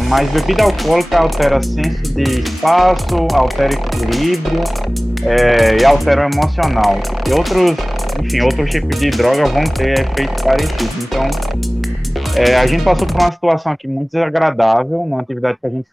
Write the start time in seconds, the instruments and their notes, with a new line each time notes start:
Already playing: wobble bass D#1, impact
0.17 wobble bass D#1, finger snap, closed hi-hat
0.38 closed hi-hat
0.59 wobble bass D#1, synth stab D#4 A#4 D#5, kick, closed hi-hat
0.63 closed hi-hat
0.66 closed hi-hat
0.70 wobble bass D#1, finger snap
0.80 snare, clap, closed hi-hat
0.91 closed hi-hat
1.01 closed hi-hat
1.12 wobble bass D#1, synth stab D#4 A#4 D#5
1.32 closed hi-hat
1.42 closed hi-hat
1.53 wobble bass A#1
1.63 closed hi-hat
1.84 finger snap, closed hi-hat
1.95 wobble bass D#1
2.05 closed hi-hat
2.16 wobble bass D#2
2.26 synth stab D#4 A#4 D#5, kick, closed hi-hat
2.29 closed hi-hat
2.33 closed hi-hat
2.37 finger snap
2.46 finger snap, snare, clap, closed hi-hat
2.57 closed hi-hat
2.67 closed hi-hat
2.78 wobble bass D#1, synth stab D#4 A#4 D#5
2.99 kick, closed hi-hat
3.09 kick, closed hi-hat
3.30 wobble bass D#1, kick, closed hi-hat
3.51 wobble bass D#1, finger snap, closed hi-hat
3.71 closed hi-hat
3.92 synth stab D#4 A#4 D#5, kick, closed hi-hat
3.96 closed hi-hat
3.99 closed hi-hat
4.03 wobble bass D#1, finger snap
4.13 snare, clap, closed hi-hat
4.24 closed hi-hat
4.34 closed hi-hat
4.45 wobble bass D#1, synth stab D#4 A#4 D#5
4.66 closed hi-hat
4.76 closed hi-hat
4.87 wobble bass A#1
4.96 closed hi-hat
5.17 finger snap, closed hi-hat
5.28 wobble bass D#1
5.38 closed hi-hat
5.49 wobble bass D#1
5.59 synth stab D#4 A#4 D#5, kick, closed hi-hat
5.63 closed hi-hat
5.66 closed hi-hat
5.70 finger snap
5.80 wobble bass D#1, finger snap, snare, clap, closed hi-hat
5.91 closed hi-hat
6.01 wobble bass D#2, closed hi-hat
6.32 kick, closed hi-hat
6.42 kick, closed hi-hat
6.63 wobble bass D#1, kick, closed hi-hat
6.84 wobble bass D#1, finger snap, closed hi-hat
7.05 closed hi-hat
7.26 wobble bass D#1, synth stab D#4 A#4 D#5, kick, closed hi-hat
7.29 closed hi-hat
7.33 closed hi-hat
7.37 wobble bass D#1, finger snap
7.46 snare, clap, closed hi-hat
7.57 closed hi-hat
7.67 closed hi-hat
7.78 wobble bass D#1, synth stab D#4 A#4 D#5
7.99 closed hi-hat
8.09 closed hi-hat
8.20 wobble bass A#1
8.30 closed hi-hat
8.51 finger snap, closed hi-hat
8.62 wobble bass D#1
8.71 closed hi-hat
8.82 wobble bass D#2
8.92 synth stab D#4 A#4 D#5, kick, closed hi-hat
8.96 closed hi-hat
8.99 closed hi-hat
9.03 finger snap
9.13 finger snap, snare, clap, closed hi-hat
9.24 closed hi-hat
9.34 closed hi-hat
9.45 wobble bass D#1, synth stab D#4 A#4 D#5
9.66 kick, closed hi-hat
9.76 kick, closed hi-hat
9.96 wobble bass D#1, kick, closed hi-hat
10.17 wobble bass D#1, finger snap, closed hi-hat
10.38 closed hi-hat
10.59 wobble bass D#1, synth stab D#4 A#4 D#5, kick, closed hi-hat
10.63 closed hi-hat
10.66 closed hi-hat
10.70 wobble bass D#1, finger snap
10.80 snare, clap, closed hi-hat
10.91 closed hi-hat
11.01 closed hi-hat
11.11 wobble bass D#1, synth stab D#4 A#4 D#5
11.32 closed hi-hat
11.42 closed hi-hat
11.53 wobble bass A#1
11.63 closed hi-hat
11.84 finger snap, closed hi-hat
11.95 wobble bass D#1
12.05 closed hi-hat
12.16 wobble bass C#2
12.26 synth stab D#4 A#4 D#5, kick, closed hi-hat
12.29 closed hi-hat
12.33 closed hi-hat
12.37 finger snap
12.46 finger snap, snare, clap, closed hi-hat
12.57 wobble bass D#1, closed hi-hat
12.67 closed hi-hat
12.78 synth stab D#4 A#4 D#5
12.99 wobble bass D#1, kick, closed hi-hat, high tom
13.09 kick, closed hi-hat, mid tom
13.20 snare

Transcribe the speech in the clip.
Mas bebida alcoólica altera senso de espaço, altera equilíbrio é, e altera o emocional. E outros enfim, outros tipos de droga vão ter efeitos parecidos. Então, é, a gente passou por uma situação aqui muito desagradável, uma atividade que a gente